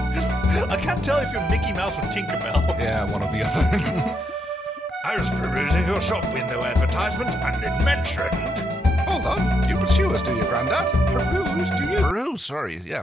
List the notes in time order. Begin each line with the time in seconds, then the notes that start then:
Already playing: B1 B2 F#3 A3 D4 F#5
0.05 muted cavaquinho stroke, pandeiro, shaker
0.17 F#3 A3 D4 A4 B4 D5 E5, pandeiro, tamborim
0.29 A4 B4 D5 F#5, pandeiro, tamborim, shaker
0.43 F#2, pandeiro, shaker, surdo
0.57 F#3 A3 D4 A4 B4 D5, pandeiro, tamborim, shaker
0.69 D4 A4 B4 D5, pandeiro, tamborim
0.82 B2 E3 B3 D4 A4 B4 D5, pandeiro, shaker
0.97 G1 G2 D4 G4 B4 E5, pandeiro, shaker, surdo
1.10 E3 B3 D4 G4 B4 E5 F#5, pandeiro, tamborim, shaker
1.23 muted cavaquinho stroke, pandeiro, shaker
1.34 D2 G4 B4 E5 G5, pandeiro, shaker
1.49 G1 D3 E3 B3 D4, pandeiro, tamborim, shaker, surdo
1.63 G4 B4 E5, pandeiro, shaker
1.75 D4 G4 B4 E5 G5, pandeiro, tamborim
1.87 G4 B4 E5, pandeiro, tamborim, shaker
2.02 A1 A2 G3 D4 E4 A4 E5 F#5 G5, pandeiro, tamborim, shaker, surdo
2.16 muted cavaquinho stroke, pandeiro, shaker
2.27 G3 D4 E4 A4 E5 G5, pandeiro, tamborim
2.39 A4 E5 G5, pandeiro, tamborim, shaker
2.55 E2 E3, pandeiro, shaker, surdo
2.68 A4 E5 G5, pandeiro, tamborim, shaker
2.80 G3 D4 E4 A4 E5 G5, pandeiro, tamborim
2.92 C#2 A4 E5 F#5 G5, pandeiro, shaker
3.07 D2 D3 A3 B3 D4 F#4 A4 B4 F#5, pandeiro, shaker, surdo
3.21 A3 B3 F#4 A4 B4 E5 F#5, pandeiro, tamborim, shaker
3.33 pandeiro
3.45 A1 A4 B4 F#5, pandeiro, shaker
3.60 D2 A2 A3 B3 F#4, pandeiro, tamborim, shaker, surdo
3.73 A4 B4 F#5, pandeiro, shaker
3.85 D4 A4 B4 E5 F#5, pandeiro, tamborim, shaker
3.97 A4 B4 F#5, pandeiro, tamborim, shaker
4.12 D5
4.91 F#5
5.17 B1 B2 A3 D4 F#4 A4 B4 D5, pandeiro, tamborim, shaker, surdo
5.30 A3 D4 F#4 A4 B4 D5, pandeiro, tamborim, shaker
5.43 F#5, muted cavaquinho stroke, pandeiro, tamborim, shaker
5.55 F#2 A4 B4 D5, pandeiro, shaker
5.70 F#2 F#3 A3 D4 F#4, pandeiro, tamborim, shaker, surdo
5.83 A4 B4 D5, pandeiro, shaker
5.95 A3 D4 F#4 A4 B4 D5, pandeiro, tamborim, shaker
6.08 A4 B4 D5 E5, pandeiro, tamborim, shaker
6.22 C#2 C#3 A3 B3 E4 A4 B4 C#5 A5, pandeiro, tamborim, shaker, surdo
6.35 B4 C#5 A5, pandeiro, tamborim, shaker
6.48 muted cavaquinho stroke, pandeiro, tamborim, shaker
6.59 A3 B3 E4 B4 C#5 A5, pandeiro, shaker
6.75 E2 C#3, pandeiro, shaker, surdo
6.87 A3 B3 E4 B4 C#5 A5, pandeiro, tamborim, shaker
6.99 A4 B4 C#5 F#5 A5, pandeiro, tamborim
7.12 A#1 B4 C#5 A5, pandeiro, shaker
7.26 B1 B2 G#3 D4 E4 G#4 B4 E5, pandeiro, tamborim, shaker, surdo
7.40 G#3 D4 E4 G#4 B4 E5, pandeiro, tamborim, shaker
7.52 F#5, muted cavaquinho stroke, pandeiro, tamborim
7.65 B1 G#4 B4 E5, pandeiro, shaker
7.80 E2 B2 G#3 D4 E4, pandeiro, tamborim, shaker, surdo
7.92 G#4 B4 E5, pandeiro, shaker
8.05 D4 G#4 B4 D5 E5, pandeiro, tamborim
8.17 G#4 B4 E5, pandeiro, tamborim, shaker
8.31 A1 A2 G3 C#4 E4 A4 C#5 G5, pandeiro, tamborim, shaker, surdo
8.45 A4 C#5 G5, pandeiro, tamborim, shaker
8.57 G3 C#4 E4, muted cavaquinho stroke, pandeiro, tamborim, shaker
8.69 A4 C#5 G5, pandeiro, shaker
8.84 E2 E3 G5, pandeiro, shaker, surdo
8.97 A4 C#5 G5, pandeiro, tamborim, shaker
9.09 G3 C#4 E4 A4 C#5 G5, pandeiro, tamborim
9.21 A#1 A4 C#5 G5, pandeiro, shaker
9.36 B1 B2 F#3 A3 D4 A4 B4 D5 F#5, pandeiro, tamborim, shaker, surdo
9.49 F#3 A3 D4 A4 B4 D5, pandeiro, tamborim, shaker
9.62 muted cavaquinho stroke, pandeiro, tamborim
9.74 F#2 A4 B4 D5, pandeiro, shaker
9.89 D2 F#2 F#3 A3 D4, pandeiro, tamborim, shaker, surdo
10.02 A4 B4 D5, pandeiro, shaker
10.14 F#3 A3 D4 A4 B4 D5, pandeiro, tamborim
10.27 A4 B4 D5, pandeiro, tamborim, shaker
10.40 E2 E3 B3 D4 G4 B4 E5, pandeiro, tamborim, shaker, surdo
10.54 G4 B4 E5, pandeiro, tamborim, shaker
10.66 muted cavaquinho stroke, pandeiro, tamborim, shaker
10.78 B3 D4 G4 B4 E5, pandeiro, shaker
10.93 B1 B2, pandeiro, shaker, surdo
11.06 B3 D4 G4 B4 E5, pandeiro, tamborim, shaker
11.18 D4 G4 B4 E5 F#5, pandeiro, tamborim
11.31 E2 G4 B4 E5, pandeiro, shaker
11.45 F#2 E3 A#3 C#4 E4 A#4 C#5 F#5, pandeiro, tamborim, shaker, surdo
11.58 A#4 C#5 F#5, pandeiro, tamborim, shaker
11.70 E3 A#3 C#4 F#5, muted cavaquinho stroke, pandeiro, tamborim
11.83 C#2 A#4 C#5 F#5, pandeiro, shaker
11.97 C#2 C#3, pandeiro, tamborim, shaker, surdo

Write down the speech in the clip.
I can't tell if you're Mickey Mouse or Tinkerbell. Yeah, one or the other. I was perusing your shop window advertisement, and it mentioned Hold on, you pursue us, do you, Grandad? peruse. Do you? Peruse, sorry, yeah.